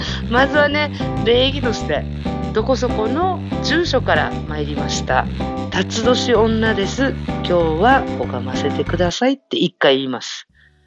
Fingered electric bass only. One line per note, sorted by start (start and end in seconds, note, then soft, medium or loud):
0.08 0.45 C2 medium
0.55 0.67 G2 medium
0.71 0.96 G2 medium
1.02 1.27 A1 medium
1.33 1.71 G1 medium
1.81 1.93 D2 medium
1.96 2.21 D2 medium
2.27 2.52 D2 medium
2.59 2.96 C2 medium
3.06 3.19 G2 medium
3.22 3.47 G2 medium
3.53 3.78 D2 medium
3.86 4.23 G1 medium
4.33 4.45 D2 medium
4.48 4.73 D2 medium
4.79 5.04 D2 medium
5.10 5.48 C2 medium
5.57 5.70 G2 medium
5.73 5.98 G2 medium
6.04 6.29 G2 medium
6.36 6.73 G1 medium
6.83 6.95 D2 medium
6.99 7.24 D2 medium
7.30 7.55 D2 medium
7.61 7.98 C2 medium
8.08 8.21 G2 medium
8.24 8.49 G2 medium
8.56 8.81 G2 medium
8.87 9.10 G1 medium